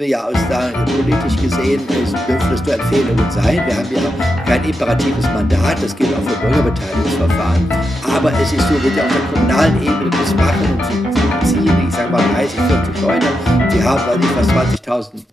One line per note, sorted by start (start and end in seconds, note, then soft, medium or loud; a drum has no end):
0.34 0.54 G1 medium
0.34 0.55 B3 medium
0.34 0.49 F4 medium
0.34 0.48 A4 medium
0.34 0.48 D5 medium
0.34 kick loud
0.34 closed hi-hat medium
0.49 muted clean electric guitar stroke soft
0.60 muted clean electric guitar stroke soft
0.60 closed hi-hat medium
0.74 0.84 B1 medium
0.74 0.85 B3 soft
0.74 0.85 F4 medium
0.74 0.86 A4 medium
0.74 0.86 D5 medium
0.86 muted clean electric guitar stroke soft
0.86 snare loud
0.86 closed hi-hat medium
1.01 1.10 B1 medium
1.01 muted clean electric guitar stroke soft
1.12 1.33 B3 medium
1.12 1.26 F4 medium
1.12 1.26 A4 medium
1.12 1.25 D5 medium
1.12 kick medium
1.12 closed hi-hat medium
1.26 1.36 D2 medium
1.26 muted clean electric guitar stroke soft
1.37 1.49 F2 medium
1.37 muted clean electric guitar stroke soft
1.37 kick medium
1.37 closed hi-hat medium
1.52 1.62 B3 medium
1.52 1.63 F4 medium
1.52 1.63 A4 medium
1.52 1.63 D5 medium
1.63 1.75 G2 medium
1.63 muted clean electric guitar stroke soft
1.63 closed hi-hat medium
1.77 muted clean electric guitar stroke soft
1.77 closed hi-hat soft
1.88 muted clean electric guitar stroke soft
1.88 snare loud
1.88 closed hi-hat medium
2.02 2.13 G2 medium
2.02 muted clean electric guitar stroke soft
2.14 2.28 B3 medium
2.14 2.28 F4 medium
2.14 2.28 A4 medium
2.14 2.28 D5 medium
2.14 closed hi-hat medium
2.29 2.39 F#1 medium
2.29 2.38 B3 soft
2.29 2.39 F4 medium
2.29 2.39 A4 medium
2.29 2.40 E5 medium
2.39 2.61 G1 loud
2.39 2.60 B3 medium
2.39 2.54 F4 medium
2.39 2.54 A4 medium
2.39 2.53 D5 medium
2.39 kick loud
2.39 closed hi-hat medium
2.54 muted clean electric guitar stroke soft
2.66 muted clean electric guitar stroke soft
2.66 closed hi-hat medium
2.79 2.90 A#1 medium
2.79 2.90 B3 soft
2.79 2.91 F4 medium
2.79 2.91 A4 medium
2.79 2.91 D5 medium
2.91 muted clean electric guitar stroke soft
2.91 muted fingered electric bass stroke soft
2.91 snare loud
2.91 closed hi-hat medium
3.06 3.16 B1 medium
3.06 muted clean electric guitar stroke medium
3.17 3.37 B3 medium
3.17 3.31 F4 medium
3.17 3.31 A4 medium
3.17 3.30 D5 medium
3.17 kick medium
3.17 closed hi-hat medium
3.32 3.42 B1 medium
3.32 muted clean electric guitar stroke soft
3.43 3.55 G1 medium
3.43 muted clean electric guitar stroke soft
3.43 kick medium
3.43 closed hi-hat medium
3.58 3.69 B3 medium
3.58 3.69 F4 medium
3.58 3.69 A4 medium
3.58 3.70 E5 medium
3.70 3.81 G2 medium
3.70 muted clean electric guitar stroke soft
3.70 closed hi-hat medium
3.84 muted clean electric guitar stroke soft
3.84 closed hi-hat soft
3.94 muted clean electric guitar stroke soft
3.94 snare loud
3.94 closed hi-hat medium
4.11 4.19 G1 medium
4.19 4.37 F1 medium
4.19 4.36 B3 medium
4.19 4.34 F4 medium
4.19 4.34 A4 medium
4.19 4.34 E5 medium
4.19 closed hi-hat medium
4.34 4.45 F#1 medium
4.34 muted clean electric guitar stroke medium
4.46 4.67 G1 loud
4.46 4.66 B3 medium
4.46 4.61 F4 medium
4.46 4.60 A4 medium
4.46 4.60 D5 medium
4.46 kick loud
4.46 closed hi-hat medium
4.61 muted clean electric guitar stroke soft
4.72 muted clean electric guitar stroke soft
4.72 closed hi-hat medium
4.86 4.96 B1 medium
4.86 4.96 B3 soft
4.86 4.97 F4 medium
4.86 4.97 A4 medium
4.86 4.97 D5 medium
4.98 muted clean electric guitar stroke soft
4.98 snare loud
4.98 closed hi-hat medium
5.13 5.22 B1 medium
5.13 muted clean electric guitar stroke soft
5.24 5.43 B3 medium
5.24 5.38 F4 medium
5.24 5.37 A4 medium
5.24 5.37 D5 medium
5.24 kick medium
5.24 closed hi-hat medium
5.38 5.48 D2 medium
5.38 muted clean electric guitar stroke medium
5.50 5.61 F2 medium
5.50 muted clean electric guitar stroke soft
5.50 kick medium
5.50 closed hi-hat medium
5.64 5.74 B3 medium
5.64 5.75 F4 medium
5.64 5.75 A4 medium
5.64 5.75 D5 medium
5.75 5.88 G2 medium
5.75 muted clean electric guitar stroke soft
5.75 closed hi-hat medium
5.90 muted clean electric guitar stroke soft
6.01 muted clean electric guitar stroke soft
6.01 snare loud
6.01 closed hi-hat medium
6.16 6.25 G2 medium
6.16 muted clean electric guitar stroke soft
6.26 6.40 B3 medium
6.26 6.40 F4 medium
6.26 6.40 A4 medium
6.26 6.40 D5 medium
6.26 closed hi-hat medium
6.40 6.53 B1 medium
6.40 6.50 B3 soft
6.40 6.51 F4 medium
6.40 6.50 A4 medium
6.40 6.51 E5 medium
6.50 6.73 C2 medium
6.50 6.71 A#3 medium
6.50 6.66 E4 medium
6.50 6.65 A4 medium
6.50 6.64 D5 medium
6.50 kick loud
6.50 closed hi-hat medium
6.66 muted clean electric guitar stroke soft
6.77 muted clean electric guitar stroke soft
6.77 open hi-hat medium
6.92 7.02 D2 medium
6.92 7.03 A#3 soft
6.92 7.03 E4 medium
6.92 7.03 A4 medium
6.92 7.04 D5 medium
7.04 muted clean electric guitar stroke soft
7.04 snare loud
7.04 closed hi-hat medium
7.18 7.28 E2 medium
7.18 muted clean electric guitar stroke soft
7.29 7.51 A#3 medium
7.29 7.43 E4 medium
7.29 7.43 A4 medium
7.29 7.42 D5 medium
7.29 kick medium
7.29 open hi-hat medium
7.44 7.54 E2 medium
7.44 muted clean electric guitar stroke soft
7.55 muted clean electric guitar stroke soft
7.55 kick loud
7.55 closed hi-hat medium
7.70 7.90 C2 medium
7.70 7.81 A#3 medium
7.70 7.82 E4 medium
7.70 7.82 A4 medium
7.70 7.84 E5 medium
7.82 muted clean electric guitar stroke soft
7.82 open hi-hat medium
7.95 muted clean electric guitar stroke soft
7.95 closed hi-hat soft
8.07 muted clean electric guitar stroke soft
8.07 snare loud
8.07 closed hi-hat medium
8.22 8.31 C3 medium
8.33 8.44 F1 medium
8.33 8.49 A#3 medium
8.33 8.47 E4 medium
8.33 8.47 A4 medium
8.33 8.47 E5 medium
8.33 open hi-hat medium
8.47 8.57 F#1 medium
8.47 muted clean electric guitar stroke medium
8.58 8.79 G1 loud
8.58 8.78 B3 medium
8.58 8.73 F4 loud
8.58 8.72 A4 loud
8.58 8.72 D5 medium
8.58 kick loud
8.58 crash medium
8.73 muted clean electric guitar stroke soft
8.84 8.96 G3 medium
8.84 muted clean electric guitar stroke soft
8.84 closed hi-hat medium
8.97 9.07 B3 medium
8.97 9.08 B3 medium
8.97 9.08 F4 medium
8.97 9.08 A4 medium
8.97 9.10 E5 medium
8.97 muted fingered electric bass stroke soft
9.09 muted clean electric guitar stroke soft
9.09 snare loud
9.09 clap medium
9.09 closed hi-hat medium
9.24 muted clean electric guitar stroke medium
9.24 muted fingered electric bass stroke soft
9.35 9.47 D2 medium
9.35 9.50 B3 medium
9.35 9.47 B3 medium
9.35 9.49 F4 medium
9.35 9.49 A4 medium
9.35 9.49 D5 medium
9.35 kick medium
9.35 closed hi-hat medium
9.50 9.59 G3 medium
9.50 9.64 B3 medium
9.50 9.63 F4 medium
9.50 9.63 A4 medium
9.50 9.63 E5 medium
9.60 9.73 B1 medium
9.60 9.73 G3 medium
9.60 kick medium
9.60 closed hi-hat medium
9.76 muted clean electric guitar stroke soft
9.87 9.98 G2 loud
9.87 10.06 B3 medium
9.87 10.00 F4 medium
9.87 10.00 A4 medium
9.87 10.00 D5 medium
9.87 closed hi-hat medium
10.01 10.11 F3 medium
10.01 muted clean electric guitar stroke soft
10.12 snare loud
10.12 clap medium
10.12 closed hi-hat medium
10.27 10.36 G1 medium
10.27 10.36 G3 medium
10.27 muted clean electric guitar stroke soft
10.38 10.52 F1 medium
10.38 10.59 B3 medium
10.38 10.53 F4 medium
10.38 10.53 A4 loud
10.38 10.52 D5 loud
10.38 muted clean electric guitar stroke soft
10.38 kick medium
10.38 open hi-hat medium
10.52 10.64 F#1 medium
10.52 10.62 G3 medium
10.52 muted clean electric guitar stroke soft
10.64 10.84 G1 loud
10.64 muted clean electric guitar stroke soft
10.64 kick loud
10.64 closed hi-hat medium
10.79 10.89 B3 medium
10.79 10.90 F4 medium
10.79 10.90 A4 medium
10.79 10.90 D5 medium
10.79 muted clean electric guitar stroke soft
10.90 11.01 G3 medium
10.90 muted clean electric guitar stroke soft
10.90 closed hi-hat medium
11.04 11.13 B3 medium
11.04 muted fingered electric bass stroke soft
11.04 muted clean electric guitar stroke soft
11.15 11.26 D2 medium
11.15 muted clean electric guitar stroke soft
11.15 snare loud
11.15 clap loud
11.15 closed hi-hat medium
11.31 11.42 B3 medium
11.31 11.42 F4 medium
11.31 11.42 A4 medium
11.31 11.43 D5 medium
11.41 11.52 G2 loud
11.41 11.52 B3 medium
11.41 muted clean electric guitar stroke soft
11.41 kick medium
11.41 closed hi-hat medium
11.55 11.64 G3 medium
11.55 muted clean electric guitar stroke medium
11.66 11.87 F2 medium
11.66 11.78 G3 medium
11.66 11.87 B3 medium
11.66 11.83 F4 medium
11.66 11.82 A4 medium
11.66 11.81 D5 medium
11.66 kick medium
11.66 closed hi-hat medium
11.83 muted clean electric guitar stroke soft
11.93 12.08 B3 medium
11.93 12.07 F4 medium
11.93 12.06 A4 medium
11.93 12.06 D5 medium
11.93 closed hi-hat medium
12.07 12.15 F3 medium
12.07 muted clean electric guitar stroke soft
12.18 12.29 G3 medium
12.18 12.39 B3 medium
12.18 12.39 F4 medium
12.18 12.39 A4 medium
12.18 12.39 D5 medium
12.18 snare loud
12.18 clap medium
12.18 closed hi-hat medium
12.32 12.41 G2 medium
12.44 muted clean electric guitar stroke soft
12.44 open hi-hat medium
12.57 12.66 F#1 medium
12.57 12.66 B3 medium
12.57 12.68 B3 medium
12.57 12.69 F4 medium
12.57 12.69 A4 medium
12.57 12.70 D5 medium
12.69 12.89 G1 loud
12.69 12.89 B3 medium
12.69 12.83 F4 medium
12.69 12.83 A4 medium
12.69 12.82 D5 loud
12.69 kick loud
12.69 closed hi-hat medium
12.83 muted clean electric guitar stroke soft
12.95 13.06 G3 medium
12.95 muted clean electric guitar stroke soft
12.95 closed hi-hat medium
13.09 13.18 B3 medium
13.09 13.19 F4 medium
13.09 13.19 A4 medium
13.09 13.20 E5 medium
13.09 muted fingered electric bass stroke soft
13.20 muted clean electric guitar stroke soft
13.20 snare loud
13.20 clap medium
13.20 closed hi-hat medium
13.35 muted clean electric guitar stroke soft
13.35 muted fingered electric bass stroke soft
13.46 13.57 B1 loud
13.46 13.60 B3 medium
13.46 13.58 B3 medium
13.46 13.59 F4 medium
13.46 13.59 A4 medium
13.46 13.59 D5 medium
13.46 kick medium
13.46 closed hi-hat medium
13.60 13.70 G3 medium
13.60 13.74 B3 medium
13.60 13.73 F4 medium
13.60 13.73 A4 medium
13.60 13.73 E5 medium
13.71 13.92 G1 medium
13.71 13.83 G3 medium
13.71 kick loud
13.71 closed hi-hat medium
13.86 muted clean electric guitar stroke medium
13.96 14.16 B3 medium
13.96 14.11 F4 medium
13.96 14.11 A4 medium
13.96 14.10 D5 loud
13.96 closed hi-hat medium
14.12 14.21 F3 medium
14.12 muted clean electric guitar stroke soft
14.22 snare loud
14.22 clap medium
14.22 closed hi-hat medium
14.37 14.46 D2 medium
14.37 14.47 G3 medium
14.37 muted clean electric guitar stroke soft
14.48 14.59 A#1 loud
14.48 14.69 B3 loud
14.48 14.63 F4 medium
14.48 14.62 A4 loud
14.48 14.61 D5 loud
14.48 muted clean electric guitar stroke soft
14.48 kick medium
14.48 open hi-hat medium
14.62 14.71 B1 medium
14.62 14.73 G3 medium
14.62 muted clean electric guitar stroke soft
14.72 muted clean electric guitar stroke soft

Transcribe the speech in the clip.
wir ja aus da politisch gesehen, es dürfen es nur Empfehlungen sein. Wir haben ja kein imperatives Mandat, das gilt auch für Bürgerbeteiligungsverfahren. Aber es ist so, wenn Sie auf der kommunalen Ebene das machen und Sie ziehen, ich sage mal 30, 40 Leute und Sie haben, weiß ich was, 20.000